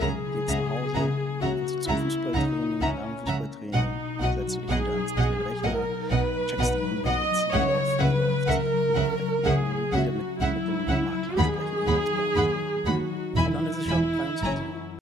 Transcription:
Already playing: F#3
0.00 C#2 C#3 G#4 E5 F#5 A#5
0.26 E4
0.48 C#2 C#3 C#4 E5 F#5 A#5
0.72 A#3
0.95 C#2 C#3 E4 E5 F#5 A#5
1.19 A#3
1.41 C#2 C#3 C#4 F#4 E5 F#5 A#5
1.66 A#3
1.88 C#2 C#3 C#4 E4 E5 F#5 A#5
2.12 E4
2.34 C#2 C#3 C#4 D#4 E5 F#5 A#5
2.57 A#3
2.80 C#2 C#3 C#4 E4 E5 F#5 A#5
3.04 A#3
3.27 C#2 C#3 C#4 E5 F#5 A#5
3.50 A#3
3.73 B1 B2 D#4 D#5 F#5
3.98 D#4
4.21 B1 B2 B3 F#4 D#5 F#5
4.46 F#3
4.69 B1 B2 D#4 G#4 D#5 F#5
4.94 F#3
5.16 B1 B2 B3 D#5 F#5
5.41 F#3
5.63 B1 B2 A#4 D#5 F#5
5.89 D#4
6.11 B1 B2 B3 B4 D#5 F#5
6.36 F#3
6.58 B1 B2 D#4 D#5 F#5
6.83 F#3
7.05 B1 B2 B3 D#5 F#5
7.31 F#3
7.52 C#2 C#3 C#5 E5 F#5
7.78 E4
7.99 C#2 C#3 C#4 B4 E5 F#5
8.25 F#3
8.47 C#2 C#3 E4 A#4 E5 F#5
8.73 F#3
8.95 C#2 C#3 C#4 E5 F#5
9.21 F#3
9.44 C#2 C#3 C#4 G#4 E5 F#5
9.69 E4
9.92 C#2 C#3 C#4 F#4 E5 F#5
10.17 F#3
10.40 C#2 C#3 E4 E5 F#5
10.64 F#3
10.88 C#2 C#3 C#4 E5 F#5
11.13 F#3
11.37 D#2 D#3 G#4 F#5 B5
11.63 F#4
11.87 D#2 D#4 F#5 B5
12.12 F#3
12.36 D#2 F#4 F#5 B5
12.61 F#3
12.86 D#2 D#4 F#4 F#5 B5
13.11 F#3
13.35 E1 E2 E3 E4 E5 G#5 B5
13.62 B4
13.88 E1 E2 G#3 E5 G#5 B5
14.14 E4
14.42 F#1 F#2 C#5 G#5 A#5
14.72 C#4

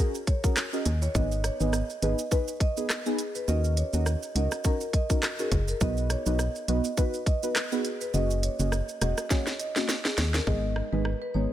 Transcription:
0.00 C#4 F#4 G#4 A#4
0.15 shaker, maracas
0.27 C#5, kick, closed hi-hat, shaker
0.44 C#4 F#4 G#4 A#4, kick, maracas, shaker
0.56 cross-stick, clap, shaker, maracas
0.73 C#4 F#4 G#4 A#4 D#5, maracas, shaker
0.85 D#2, closed hi-hat, high timbale, shaker, maracas
1.02 C#5, high timbale, shaker, maracas
1.15 G#1 B3 D#4 G#4 B4 D#5, kick, shaker, maracas
1.31 shaker, maracas
1.44 C#5, cross-stick, closed hi-hat, shaker, maracas
1.60 G#1 B3 D#4 G#4 B4 D#5, shaker, maracas
1.73 cross-stick, shaker, maracas
1.90 shaker, maracas
2.02 G#1 B3 D#4 G#4 B4 D#5, closed hi-hat, shaker
2.18 maracas, shaker
2.31 B3 D#4 G#4 B4, kick, maracas, shaker
2.48 shaker, maracas
2.60 D#5, kick, closed hi-hat, shaker
2.77 B3 D#4 G#4 B4, maracas, shaker
2.90 cross-stick, clap, shaker, maracas
3.06 B3 D#4 G#4 B4, shaker, maracas
3.19 closed hi-hat, shaker, maracas
3.35 B4, shaker, maracas
3.48 D#2 C#4 D#4 F#4 A#4 D#5, maracas, shaker
3.64 maracas, shaker
3.77 C#5, closed hi-hat, maracas, shaker
3.93 D#2 C#4 D#4 F#4 A#4 D#5, shaker, maracas
4.06 cross-stick, shaker, maracas
4.23 maracas, shaker
4.35 C#2 C#4 D#4 F#4 A#4 D#5, closed hi-hat, shaker
4.51 cross-stick, maracas, shaker
4.64 C#4 D#4 F#4 A#4, kick, maracas, shaker
4.81 maracas, shaker
4.93 D#5, kick, closed hi-hat, shaker
5.10 C#4 D#4 F#4 A#4, kick, maracas, shaker
5.23 cross-stick, clap, shaker, maracas
5.39 C#4 D#4 F#4 G#4 A#4, maracas, shaker
5.52 F#1, kick, closed hi-hat, high timbale, shaker, maracas
5.68 A#4, maracas, shaker
5.81 B1 B3 D#4 F#4 B4 D#5, kick, maracas, shaker
5.97 maracas, shaker
6.10 C#5, cross-stick, closed hi-hat, maracas, shaker
6.26 B1 B3 D#4 F#4 B4 D#5, maracas, shaker
6.39 cross-stick, maracas, shaker
6.55 maracas, shaker
6.68 B1 B3 D#4 F#4 B4 D#5, closed hi-hat, shaker
6.84 maracas, shaker
6.97 B3 D#4 F#4 B4, kick, maracas, shaker
7.14 shaker, maracas
7.26 D#5, kick, closed hi-hat, shaker
7.43 B3 D#4 F#4 B4, shaker, maracas
7.56 cross-stick, clap, shaker, maracas
7.72 B3 D#4 F#4 G#4 B4, maracas, shaker
7.85 closed hi-hat, shaker, maracas
8.01 B4, maracas, shaker
8.14 F#1 A#3 C#4 F#4 G#4 D#5, maracas, shaker
8.30 maracas, shaker
8.43 C#5, closed hi-hat, maracas, shaker
8.59 F#1 A#3 C#4 F#4 G#4 D#5, shaker, maracas
8.72 cross-stick, shaker, maracas
8.89 maracas, shaker
9.01 E1 A#3 C#4 F#4 G#4 D#5, cross-stick, closed hi-hat, shaker, maracas
9.18 cross-stick, maracas, shaker
9.30 A#3 C#4 F#4 G#4 C#5, kick, snare, maracas, shaker
9.47 snare, shaker, maracas
9.59 D#5, closed hi-hat, shaker, maracas
9.76 A#3 C#4 F#4 G#4, snare, shaker, maracas
9.88 snare, shaker, maracas
10.05 G#4, snare, maracas, shaker
10.18 D#2, snare, closed hi-hat, high timbale, shaker, maracas
10.34 A#4, snare, maracas, shaker
10.47 G#1 G#3 B3 D#4 G#4 D#5, kick
10.76 cross-stick
10.92 G#1 G#3 B3 D#4 G#4 B4
11.05 cross-stick
11.22 B4
11.34 G#1 G#3 B3 D#4 G#4 C#5

